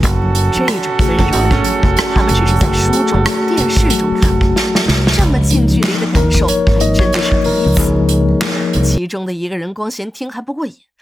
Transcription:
0.03 0.48 F#1 loud
0.03 4.83 C#4 medium
0.03 4.83 F#4 medium
0.03 4.83 A4 medium
0.03 kick loud
0.03 closed hi-hat medium
0.03 muted conga soft
0.03 low conga medium
0.22 high conga soft
0.35 closed hi-hat medium
0.35 muted conga soft
0.54 muted fingered electric bass stroke soft
0.54 high conga medium
0.68 cross-stick loud
0.68 closed hi-hat medium
0.68 muted conga soft
0.99 1.45 A3 medium
0.99 1.45 F#4 medium
0.99 1.45 G#4 medium
0.99 muted fingered electric bass stroke soft
0.99 kick loud
0.99 closed hi-hat medium
0.99 low conga medium
1.18 1.31 F#1 medium
1.18 1.31 F#4 medium
1.18 1.32 A4 medium
1.18 kick medium
1.18 closed hi-hat soft
1.33 1.61 G#1 medium
1.33 1.50 D#4 medium
1.33 1.50 F#4 medium
1.33 closed hi-hat medium
1.51 2.44 A3 medium
1.51 2.44 C#4 medium
1.51 kick medium
1.64 closed hi-hat medium
1.64 high conga medium
1.83 1.95 F1 medium
1.83 kick medium
1.97 cross-stick loud
1.97 closed hi-hat medium
2.16 kick medium
2.16 high conga medium
2.28 2.58 F1 medium
2.28 closed hi-hat medium
2.28 low conga medium
2.47 closed hi-hat medium
2.47 high conga medium
2.61 2.89 F#1 medium
2.61 2.90 A3 soft
2.61 2.90 F#4 medium
2.61 2.90 G#4 soft
2.61 kick loud
2.61 closed hi-hat medium
2.61 low conga medium
2.80 high conga soft
2.92 3.89 A3 soft
2.92 3.90 F#4 medium
2.92 5.15 G#4 medium
2.92 closed hi-hat medium
2.92 muted conga soft
3.12 3.25 F#1 medium
3.12 high conga medium
3.25 cross-stick loud
3.25 closed hi-hat medium
3.25 muted conga soft
3.57 muted fingered electric bass stroke soft
3.57 closed hi-hat medium
3.57 muted conga soft
3.57 low conga medium
3.76 3.88 G#1 medium
3.76 kick medium
3.76 closed hi-hat soft
3.89 4.19 F#3 soft
3.89 4.19 A3 soft
3.89 4.19 F#4 medium
3.89 closed hi-hat loud
3.89 muted conga soft
4.11 muted fingered electric bass stroke soft
4.21 4.51 F1 medium
4.21 kick medium
4.21 closed hi-hat medium
4.21 muted conga soft
4.21 high conga medium
4.41 kick loud
4.56 snare soft
4.73 snare medium
4.73 high conga medium
4.86 5.16 C2 medium
4.86 snare medium
4.86 muted conga soft
4.86 low conga medium
5.06 snare medium
5.06 high conga medium
5.18 5.75 C#2 loud
5.18 kick loud
5.18 closed hi-hat medium
5.18 low conga medium
5.38 high conga soft
5.50 6.44 F3 soft
5.50 6.44 A#3 soft
5.50 6.45 D#4 medium
5.50 closed hi-hat medium
5.70 high conga medium
5.83 snare loud
5.83 clap medium
5.83 closed hi-hat medium
6.15 6.44 D#2 medium
6.15 6.49 A#4 medium
6.15 kick medium
6.15 closed hi-hat medium
6.15 muted conga soft
6.15 low conga medium
6.34 kick medium
6.48 6.81 C#5 medium
6.48 muted fingered electric bass stroke soft
6.48 closed hi-hat medium
6.48 muted conga soft
6.67 6.95 G#1 medium
6.67 kick medium
6.80 7.09 F3 soft
6.80 7.09 A#3 soft
6.80 7.10 D#4 medium
6.80 6.98 D#5 loud
6.80 closed hi-hat medium
6.80 muted conga soft
6.80 high conga medium
6.99 7.46 C#5 loud
6.99 kick loud
7.13 snare loud
7.13 clap medium
7.13 closed hi-hat medium
7.13 muted conga soft
7.32 kick medium
7.32 high conga medium
7.44 7.78 A#4 medium
7.44 muted fingered electric bass stroke soft
7.44 open hi-hat soft
7.44 muted conga soft
7.44 low conga medium
7.64 7.76 C#2 medium
7.64 high conga medium
7.77 8.98 F3 medium
7.77 8.98 A#3 soft
7.77 8.98 D#4 medium
7.77 8.98 G#4 medium
7.77 kick loud
7.77 closed hi-hat medium
7.77 muted conga soft
7.77 low conga medium
7.96 high conga soft
8.09 closed hi-hat medium
8.09 muted conga soft
8.29 high conga medium
8.42 snare loud
8.42 clap loud
8.42 closed hi-hat medium
8.73 8.98 C2 medium
8.73 closed hi-hat medium
8.73 muted conga soft
8.73 low conga medium

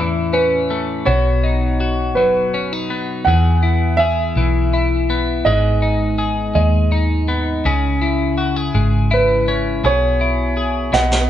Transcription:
0.00 1.03 E2 medium
0.00 1.06 A2 medium
0.00 1.14 E3 medium
0.00 0.32 C#4 soft
0.00 1.06 E4 medium
0.33 1.14 C#4 soft
0.33 1.02 B4 medium
0.70 1.14 A3 soft
1.06 2.17 B1 medium
1.06 3.26 B2 medium
1.06 1.79 F#4 medium
1.06 2.19 C#5 medium
1.44 2.53 D#4 soft
1.80 3.26 F#4 soft
2.15 3.22 F#1 medium
2.15 3.34 F#3 soft
2.15 2.94 B4 medium
2.54 2.73 C#4 soft
2.73 3.34 D#4 soft
2.90 5.09 B3 soft
3.25 4.32 E2 medium
3.25 5.46 E2 medium
3.25 3.99 G#4 medium
3.25 4.01 F#5 medium
3.63 4.72 E4 soft
3.97 5.46 G#4 soft
3.97 5.49 E5 medium
4.36 5.42 B1 medium
4.36 5.53 E3 soft
4.73 5.53 E4 soft
5.10 7.28 B3 soft
5.45 6.51 G#1 medium
5.45 7.65 G#2 medium
5.45 6.18 G#4 medium
5.45 6.53 D#5 medium
5.82 6.91 D#4 soft
6.18 7.66 G#4 soft
6.55 7.61 D#2 medium
6.55 8.41 G#3 medium
6.55 7.33 D#5 medium
6.92 7.72 D#4 medium
7.28 7.72 B3 soft
7.65 8.70 C#2 medium
7.65 9.84 C#3 medium
7.65 8.37 G#4 medium
8.02 9.10 E4 soft
8.38 8.57 F#4 medium
8.57 9.83 G#4 soft
8.74 9.80 G#1 medium
8.74 9.91 G#3 soft
9.11 9.91 E4 soft
9.11 9.87 B4 medium
9.48 9.91 C#4 soft
9.84 10.89 B1 medium
9.84 10.92 B2 medium
9.84 10.56 G#4 medium
9.84 10.97 C#5 medium
10.21 11.01 E4 soft
10.57 11.01 G#4 soft
10.93 11.29 B1 medium
10.93 11.29 B2 medium
10.93 11.29 D#5 medium
10.93 11.29 F#5 medium
10.93 snare soft
11.11 snare soft

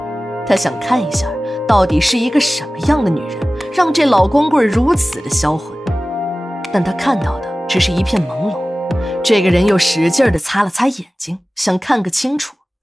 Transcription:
0.00 2.78 A#2 medium
0.00 2.79 A#3 medium
0.00 2.80 D#4 medium
0.00 5.83 D#4 medium
0.00 2.80 G#4 medium
0.00 5.83 G#4 medium
0.00 2.81 C5 medium
0.00 5.83 C5 medium
0.00 0.97 F5 loud
0.00 2.80 A#5 medium
0.56 finger snap loud
0.96 1.33 D5 loud
1.14 kick medium
1.34 2.11 C5 loud
1.69 kick loud
1.90 kick medium
2.09 2.42 A#4 medium
2.09 finger snap loud
2.40 2.49 D5 medium
2.47 4.74 C5 medium
2.81 5.82 A#2 medium
2.81 5.83 A#3 medium
2.81 5.83 D#4 medium
2.81 5.84 G#4 medium
2.81 5.84 C6 medium
2.81 kick loud
2.87 5.85 A#4 medium
3.42 kick medium
3.61 finger snap loud
4.18 kick medium
4.73 kick loud
4.94 kick medium
5.13 finger snap loud
5.32 kick medium
5.86 8.86 F3 medium
5.86 8.87 C4 medium
5.86 8.87 D#4 medium
5.86 8.88 G4 medium
5.86 10.36 A#4 medium
5.86 10.36 F5 medium
5.86 7.04 F5 loud
5.86 10.36 G5 medium
5.86 10.36 A#5 medium
5.86 kick loud
5.91 8.89 A#4 medium
6.65 finger snap loud
7.02 7.40 D5 loud
7.21 kick medium
7.40 8.17 C5 medium
7.77 kick loud
7.97 kick medium
8.16 8.55 D#5 loud
8.16 finger snap loud
8.54 10.36 C5 medium
8.89 10.36 F3 medium
8.89 10.36 C4 medium
8.89 10.36 D#4 medium
8.89 10.36 G4 medium
8.89 kick loud
8.94 9.00 A4 medium
9.01 10.36 A#4 medium
9.49 kick medium
9.68 finger snap loud
10.25 kick medium

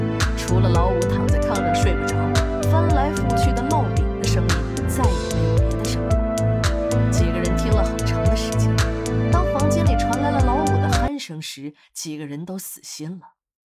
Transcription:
0.00 0.16 A1 medium
0.00 0.71 A3 medium
0.00 0.77 A3 loud
0.00 0.49 B3 loud
0.00 0.77 E4 medium
0.00 0.71 A4 medium
0.00 2.85 B4 medium
0.21 kick loud
0.21 clap medium
0.21 closed hi-hat soft
0.48 0.69 A1 loud
0.48 0.74 B3 medium
0.48 closed hi-hat medium
0.74 2.87 G3 medium
0.74 0.90 G3 medium
0.74 4.99 G4 medium
0.74 1.29 B4 loud
0.74 2.87 D5 medium
0.74 kick loud
0.74 closed hi-hat soft
1.01 1.23 G1 loud
1.01 1.27 B3 medium
1.01 closed hi-hat medium
1.27 1.54 D4 medium
1.27 1.54 D5 loud
1.27 kick loud
1.27 closed hi-hat soft
1.42 closed hi-hat soft
1.54 1.76 G1 medium
1.54 1.71 B3 loud
1.54 2.35 F5 loud
1.54 closed hi-hat medium
1.82 2.08 G3 loud
1.82 kick medium
1.82 closed hi-hat soft
2.09 2.30 G1 medium
2.09 2.35 B3 medium
2.09 closed hi-hat medium
2.34 2.62 D4 medium
2.34 2.62 E5 loud
2.34 kick loud
2.34 clap medium
2.34 closed hi-hat soft
2.60 2.83 G1 loud
2.60 2.88 B3 medium
2.60 2.89 D5 medium
2.60 closed hi-hat medium
2.88 3.15 G3 loud
2.88 9.28 A3 medium
2.88 5.02 F4 medium
2.88 5.02 C5 medium
2.88 4.49 F5 loud
2.88 kick loud
2.88 closed hi-hat soft
3.16 3.37 A1 medium
3.16 3.42 C4 medium
3.16 closed hi-hat medium
3.30 closed hi-hat soft
3.43 3.69 C4 medium
3.43 kick loud
3.43 closed hi-hat soft
3.57 closed hi-hat soft
3.69 3.90 A1 medium
3.69 3.95 A3 medium
3.69 closed hi-hat medium
3.96 4.12 G3 medium
3.96 kick medium
3.96 closed hi-hat soft
4.23 4.44 A1 medium
4.23 4.48 A4 medium
4.23 closed hi-hat medium
4.50 4.65 C4 medium
4.50 kick loud
4.50 clap medium
4.50 closed hi-hat soft
4.77 4.98 E2 medium
4.77 5.03 C4 medium
4.77 closed hi-hat medium
5.03 5.29 A3 loud
5.03 9.28 A4 medium
5.03 9.28 B4 medium
5.03 5.59 B4 loud
5.03 7.15 E5 medium
5.03 kick loud
5.03 closed hi-hat soft
5.03 crash medium
5.30 5.51 A1 loud
5.30 5.56 E4 medium
5.30 closed hi-hat medium
5.57 5.83 E4 medium
5.57 6.09 D5 medium
5.57 kick loud
5.57 closed hi-hat soft
5.71 closed hi-hat soft
5.84 6.05 A1 medium
5.84 6.10 B3 medium
5.84 closed hi-hat medium
6.10 6.26 A3 medium
6.10 6.65 E5 loud
6.10 kick medium
6.10 closed hi-hat soft
6.37 6.58 A1 medium
6.37 6.63 B3 medium
6.37 closed hi-hat medium
6.63 6.90 E4 medium
6.63 7.18 D5 loud
6.63 kick loud
6.63 clap medium
6.63 closed hi-hat soft
6.90 7.12 A1 loud
6.90 7.07 B3 loud
6.90 closed hi-hat medium
7.16 7.44 A3 loud
7.16 11.08 D5 medium
7.16 7.42 E5 loud
7.16 kick loud
7.16 closed hi-hat soft
7.43 7.65 A1 loud
7.43 7.71 B3 medium
7.43 9.00 E5 loud
7.43 closed hi-hat medium
7.59 closed hi-hat soft
7.72 7.98 E4 medium
7.72 kick loud
7.72 closed hi-hat soft
7.86 closed hi-hat soft
7.99 8.19 A1 medium
7.99 8.24 B3 medium
7.99 closed hi-hat medium
8.25 8.51 A3 loud
8.25 kick loud
8.25 closed hi-hat soft
8.52 8.73 A1 medium
8.52 8.78 E4 medium
8.52 closed hi-hat medium
8.79 9.04 E4 medium
8.79 kick loud
8.79 clap medium
8.79 closed hi-hat soft
9.05 9.26 A1 loud
9.05 9.31 B3 medium
9.05 closed hi-hat medium
9.32 11.08 G3 medium
9.32 9.48 G3 medium
9.32 11.08 G4 medium
9.32 11.08 B4 medium
9.32 9.88 D5 loud
9.32 kick loud
9.32 closed hi-hat soft
9.58 9.80 G1 loud
9.58 9.85 B3 medium
9.58 closed hi-hat medium
9.86 10.11 D4 medium
9.86 10.40 F5 medium
9.86 kick loud
9.86 closed hi-hat soft
10.00 closed hi-hat soft
10.12 10.33 G1 medium
10.12 10.28 B3 loud
10.12 closed hi-hat medium
10.39 10.65 G3 loud
10.39 10.93 G5 loud
10.39 kick loud
10.39 closed hi-hat soft
10.65 10.87 G1 loud
10.65 10.92 B3 medium
10.65 closed hi-hat medium
10.92 11.08 D4 medium
10.92 11.08 F5 loud
10.92 kick loud
10.92 clap medium
10.92 closed hi-hat soft

